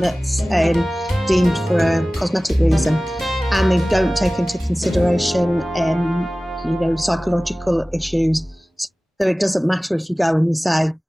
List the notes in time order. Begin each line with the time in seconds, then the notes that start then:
0.04 C2, hi-hat pedal, ride
0.38 D2 G#3 D4 G4 C5 D#5, ride
0.62 G3 G4
0.74 F2 A#3 A#4, ride
1.09 G2 C4 C5, hi-hat pedal, ride
1.31 kick, ride
1.44 G#2 F3 A#3 D#4 G#4 A#4 C5, hi-hat pedal, ride
1.67 G#3 G#4, ride
1.79 F2 F3 A#3 D#4 G#4 C5, ride
2.14 D#2, hi-hat pedal, ride
2.36 muted upright bass stroke, ride
2.49 C2, hi-hat pedal, ride
2.71 G3 C4 F4 G4 A#4 D5, snare, ride
2.84 A#1 A#3 A#4, ride
3.06 ride
3.19 C2 C4 C5, hi-hat pedal, ride
3.42 A#3 A#4, ride
3.54 D2, hi-hat pedal, ride
3.77 A#3 A#4, snare, ride
3.89 G1, ride
4.24 A#1, hi-hat pedal, ride
4.47 ride
4.59 D2, hi-hat pedal
4.82 F3 A#3 D#4 G#4 C5, snare, ride
4.90 F2 F3
4.94 F1 F3 D#4 F4, kick, crash
4.99 G4 G#4
5.17 cymbal swell
5.30 C5
5.38 D#5
5.46 G5
5.55 A#5
5.65 D6
5.76 F6
5.88 G#6
6.00 C7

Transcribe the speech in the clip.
that's um, deemed for a cosmetic reason, and they don't take into consideration, um, you know, psychological issues. So it doesn't matter if you go and you say,